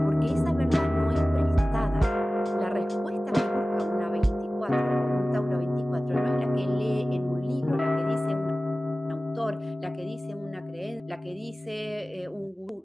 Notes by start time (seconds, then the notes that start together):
Already playing: D#2 D#3 C#4 G4 E5
0.27 E2, closed hi-hat
0.70 D#3 C#4 G4 E5, snare, closed hi-hat
1.15 E2 D#5, closed hi-hat
1.58 G1 G#5, kick, closed hi-hat
2.01 G#3 F#4 A#4 C5 F5, kick, closed hi-hat
2.46 closed hi-hat
2.90 closed hi-hat
3.32 G#3 F#4 A#4 C5, closed hi-hat
3.36 F5, snare
3.80 closed hi-hat
4.23 kick, closed hi-hat
4.68 C#3 B3 F#4
4.73 D#5
6.13 C#3 B3 F#4
6.17 D#5
7.62 D#3
7.68 C#4
7.73 G4
7.79 E5